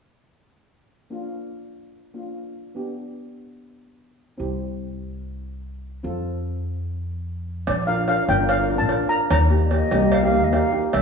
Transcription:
1.10 steel pan A#3 D4 F4
2.14 steel pan A#3 D4 F4
2.75 steel pan B3 D4 G4
4.38 upright bass C2, steel pan C4 E4 G4
6.03 upright bass F2, steel pan C4 F4 A4
7.67 upright bass A#1, steel pan D5, cowbell
7.87 steel pan D4 F4 A#4 F5
8.08 steel pan D4 F4 A#4 F5, cowbell
8.28 upright bass G1, steel pan D4 F4 A#4 G5, cowbell
8.40 steel pan D4 F4 A#4
8.49 steel pan F5, cowbell
8.59 steel pan D4 F4 A#4
8.69 steel pan D4 F4 A#4
8.78 upright bass A#1, steel pan A5
8.88 steel pan D4 F4 A#4, cowbell
9.08 steel pan D4 F4 A#4 A#5
9.30 upright bass D#2, steel pan A#5, cowbell
9.50 steel pan A#3 D#4 G4
9.64 flute D5
9.71 steel pan A#3 D#4 G4, flute D#5, cowbell
9.91 upright bass C2, steel pan A#3 D#4 G4, cowbell
10.01 steel pan A#3 D#4 G4
10.12 flute F5, cowbell
10.22 steel pan A#3 D#4 G4, flute F5
10.32 steel pan A#3 D#4 G4
10.43 upright bass D#2, flute D#5
10.52 steel pan A#3 D#4 G4, flute F5, cowbell
10.72 steel pan A#3 D#4 G4
10.93 upright bass C2, steel pan E5, cowbell

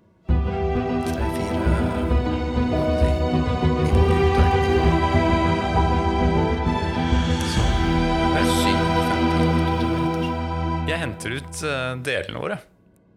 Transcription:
0.29 analog synth bass E2, double bass section E2, synth arpeggio sound E3, trombone section G3 B3, french horn section B3, viola section B3, cello section G4, violin section B4 E5, taiko
0.44 double bass section E2, analog synth bass E2, synth arpeggio sound G3, viola section B3, violin section B4
0.60 analog synth bass E2
0.75 double bass section E2, analog synth bass E2, synth arpeggio sound E3, viola section B3, violin section B4, taiko
0.88 double bass section E2, analog synth bass E3, viola section B3, synth arpeggio sound B3, violin section B4
1.04 analog synth bass E2, double bass section E2, viola section B3, synth arpeggio sound E4, violin section G4
1.18 analog synth bass E2, double bass section E2, synth arpeggio sound E3, french horn section G3, viola section B3, cello section E4, violin section B4, grand piano A5, taiko
1.35 analog synth bass E2
1.49 double bass section E2, analog synth bass E3, viola section B3, synth arpeggio sound B3, violin section G4
1.63 double bass section E2, analog synth bass E2, synth arpeggio sound E3, viola section B3, violin section B4, taiko
1.78 double bass section E2, analog synth bass E3, viola section B3, synth arpeggio sound B3, violin section B4
1.95 double bass section E2, analog synth bass E3, viola section B3, synth arpeggio sound B3, violin section G4
2.10 double bass section D#2, analog synth bass D#2, french horn section D#3, trombone section F#3, synth arpeggio sound B3, viola section B3, cello section B3, violin section B4 F#5, taiko
2.25 double bass section D#2, analog synth bass D#2, viola section B3, synth arpeggio sound D#4, violin section B4
2.41 analog synth bass D#2
2.56 analog synth bass D#2, double bass section D#2, viola section B3, synth arpeggio sound B3, violin section B4, taiko
2.71 double bass section D#2, analog synth bass D#3, viola section B3, grand piano D#4 D#5, synth arpeggio sound F#4, violin section B4
2.86 double bass section D#2, analog synth bass D#2, viola section B3, violin section F#4, synth arpeggio sound B4
3.00 double bass section D#2, analog synth bass D#2, french horn section D#3, viola section B3, cello section B3, synth arpeggio sound B3, violin section B4, taiko
3.17 analog synth bass D#2
3.31 double bass section D#2, analog synth bass D#3, viola section B3, synth arpeggio sound F#4, violin section F#4
3.46 double bass section D#2, analog synth bass D#2, viola section B3, synth arpeggio sound B3, violin section B4, taiko
3.62 double bass section D#2, analog synth bass D#3, viola section B3, synth arpeggio sound F#4, violin section B4
3.77 double bass section D#2, analog synth bass D#3, viola section B3, violin section F#4, synth arpeggio sound F#4
3.92 double bass section E2, analog synth bass E2, synth arpeggio sound E3, trombone section G3 B3, french horn section B3, viola section B3, cello section G4, violin section B4 G5, taiko
4.07 double bass section E2, analog synth bass E2, synth arpeggio sound G3, viola section B3, violin section B4
4.23 analog synth bass E2
4.37 double bass section E2, analog synth bass E2, synth arpeggio sound E3, viola section B3, violin section B4, taiko
4.52 double bass section E2, analog synth bass E3, viola section B3, synth arpeggio sound B3, violin section B4, taiko low
4.67 double bass section E2, analog synth bass E2, viola section B3, synth arpeggio sound E4, violin section G4
4.83 double bass section E2, analog synth bass E2, synth arpeggio sound E3, french horn section G3, viola section B3, cello section E4, violin section B4, taiko
4.99 analog synth bass E2
5.14 double bass section E2, analog synth bass E3, viola section B3, synth arpeggio sound B3, violin section G4, grand piano E5, taiko low
5.29 analog synth bass E2, double bass section E2, synth arpeggio sound E3, viola section B3, violin section B4, taiko
5.44 double bass section E2, analog synth bass E3, viola section B3, synth arpeggio sound B3, violin section B4
5.59 double bass section E2, analog synth bass E3, viola section B3, synth arpeggio sound B3, violin section G4
5.73 double bass section E2, analog synth bass E2, synth arpeggio sound E3, french horn section G3, viola section B3, cello section E4, grand piano G4 G5, violin section B4, taiko, cymbal swell
5.90 double bass section E2, analog synth bass E2, synth arpeggio sound G3, viola section B3, violin section B4
6.06 analog synth bass E2
6.20 double bass section E2, analog synth bass E2, synth arpeggio sound E3, viola section B3, violin section B4, taiko
6.35 double bass section E2, analog synth bass E3, viola section B3, synth arpeggio sound B3, grand piano A4 A5, violin section B4, taiko low
6.50 analog synth bass E2, double bass section E2, viola section B3, synth arpeggio sound E4, violin section G4
6.65 analog synth bass E2, double bass section E2, synth arpeggio sound E3, viola section B3, violin section B4 A5, taiko
6.82 analog synth bass E2
6.96 double bass section E2, analog synth bass E3, synth arpeggio sound B3, viola section B3, violin section G4 G5, taiko low
7.11 analog synth bass E2, double bass section E2, synth arpeggio sound E3, viola section B3, violin section B4, taiko
7.26 double bass section E2, analog synth bass E3, viola section B3, synth arpeggio sound B3, violin section B4 A5
7.42 double bass section E2, analog synth bass E3, viola section B3, synth arpeggio sound B3, violin section G4
7.56 double bass section E2, trombone section G3 B3, viola section B3, cello section E4, french horn section E4, violin section B4 G5, taiko, impact

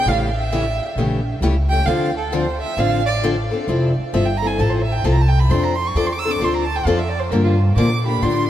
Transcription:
Already playing: violin G5
0.06 upright bass A1, steel-string acoustic guitar C#3 E3 A3 C#4 G4, violin F5
0.37 violin E5
0.52 steel-string acoustic guitar C#3 E3 A3 C#4 G4
0.95 upright bass A#1, steel-string acoustic guitar C#3 E3 A3 C#4 G4
1.41 upright bass C#2, steel-string acoustic guitar C#3 E3 A3 C#4 G4
1.70 steel-string acoustic guitar A3 C#4 G4, violin G5
1.86 upright bass D2, steel-string acoustic guitar D3 F3 C4 D4 A4, violin F5
2.18 violin A4
2.32 steel-string acoustic guitar D3 F3 C4 D4 A4, violin C5
2.61 violin E5
2.77 upright bass A1, steel-string acoustic guitar D3 F3 C4 D4 A4, violin F5
3.06 violin D5
3.23 steel-string acoustic guitar D3 F3 C4 D4 A4
3.51 steel-string acoustic guitar C4 D4 A4
3.68 upright bass F1, steel-string acoustic guitar F3 C4 E4 A4
3.98 muted upright bass stroke
4.13 upright bass G1, steel-string acoustic guitar F3 C4 E4 A4, violin E5
4.26 violin G5
4.37 violin A#5
4.42 steel-string acoustic guitar C4 E4 A4
4.47 violin G#5
4.58 upright bass A1, steel-string acoustic guitar F3 C4 E4 A4, violin A5
4.70 violin C5
4.82 violin E5
4.93 violin G5
5.04 upright bass C2, steel-string acoustic guitar F3 C4 E4 A4, violin A5
5.12 violin A#5
5.21 violin A5
5.28 violin G5
5.40 violin B5
5.49 upright bass F2, steel-string acoustic guitar F3 C4 D4 A4, violin C6
5.63 violin A#5
5.75 violin C6
5.87 violin C#6
5.95 upright bass E2, steel-string acoustic guitar F3 C4 D4 A4, violin D6
6.06 violin C6
6.13 violin D6
6.19 violin E6
6.25 steel-string acoustic guitar C4 D4 A4
6.31 violin D6
6.40 upright bass D2, steel-string acoustic guitar F3 C4 D4 A4
6.44 violin C6
6.54 violin A#5
6.65 violin A5
6.76 violin G5
6.85 upright bass F2, steel-string acoustic guitar F3 C4 D4 A4, violin F5
6.99 violin E5
7.09 violin D5
7.20 violin C5
7.31 upright bass G2, steel-string acoustic guitar D3 F3 A#3 D4 G4, violin A#4
7.44 violin F4
7.76 upright bass A#2, steel-string acoustic guitar D3 F3 A#3 D4 G4, violin D6
8.06 steel-string acoustic guitar A#3 D4 G4, violin B5
8.22 upright bass A2, steel-string acoustic guitar D3 F3 A#3 D4 G4, violin C6

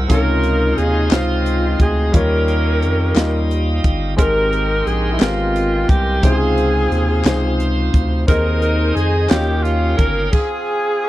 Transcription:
Already playing: grand piano G#2 G#3 E4 F#4 C5
0.08 sub bass C#2, grand piano C3 C#3 D#4 F4 C#5, saxophone section D#4, alto saxophone A#4, tonewheel organ D#5 F5 C6 D#6, kick, closed hi-hat
0.12 saxophone section F4 A#4
0.43 closed hi-hat
0.78 sub bass D#2, alto saxophone G#4, saxophone section G#4, closed hi-hat
1.10 sub bass C#2, grand piano C3 D#4 F4 C5, saxophone section G#3 C4 F4, alto saxophone F4, snare, clap, closed hi-hat
1.46 closed hi-hat
1.80 sub bass D2, alto saxophone G#4, saxophone section G#4, kick, closed hi-hat
2.12 sub bass D#2, grand piano D#3 G3 D#4 F4 C#5, saxophone section C#4 G4 A#4, alto saxophone A#4, tonewheel organ G5, kick, closed hi-hat
2.48 closed hi-hat
2.82 sub bass F2, closed hi-hat
3.14 sub bass D#2, grand piano G3 D#4 F4 D#5, snare, clap, closed hi-hat
3.51 closed hi-hat
3.84 sub bass G1, kick, closed hi-hat
4.17 sub bass G#1, grand piano G#2 G#3 C4 G4 A#4, tonewheel organ A#4 D#5 C6, alto saxophone A#4, kick, closed hi-hat
4.21 saxophone section D#4 G4 A#4
4.53 closed hi-hat
4.86 sub bass A#1, alto saxophone G#4, saxophone section G#4, closed hi-hat
5.13 alto saxophone E4
5.18 sub bass G#1, grand piano G#3 B3 G4 A#4, alto saxophone F4, snare, clap, closed hi-hat
5.23 saxophone section A#3 C4 F4, grand piano C4
5.56 closed hi-hat
5.89 sub bass C2, alto saxophone G4, saxophone section G4, kick, closed hi-hat
6.22 sub bass C#2, grand piano C3 C#3 D#4 E4 C5, saxophone section C4 G#4, alto saxophone G4, tonewheel organ C5 F5 D#6, kick, closed hi-hat
6.26 saxophone section F4
6.31 grand piano F4
6.35 alto saxophone G#4
6.58 closed hi-hat
6.91 sub bass D#2, closed hi-hat
7.24 sub bass C#2, grand piano C3 D#4 F4 C5, snare, clap, closed hi-hat
7.60 closed hi-hat
7.94 sub bass D2, kick, closed hi-hat
8.27 sub bass D#2, grand piano D#3 C4 D#4 G#4 D#5, saxophone section D#4 A#4, alto saxophone A#4, tonewheel organ C5 D#5 G#5 D#6, kick, closed hi-hat
8.62 alto saxophone A#4, closed hi-hat
8.95 sub bass F2, alto saxophone G#4, saxophone section G#4, closed hi-hat
9.29 sub bass D#2, grand piano D#3 C#4 F4 F#4 D#5, saxophone section A#3 C#4 G4, alto saxophone G4, tonewheel organ C#5 F5 G5, snare, clap, closed hi-hat
9.38 grand piano G4
9.63 alto saxophone F4, saxophone section F4, closed hi-hat
9.97 sub bass G1, alto saxophone A#4, saxophone section A#4, kick, closed hi-hat
10.32 saxophone section C4 F4 G#4, alto saxophone G#4, kick, crash
11.02 saxophone section G4

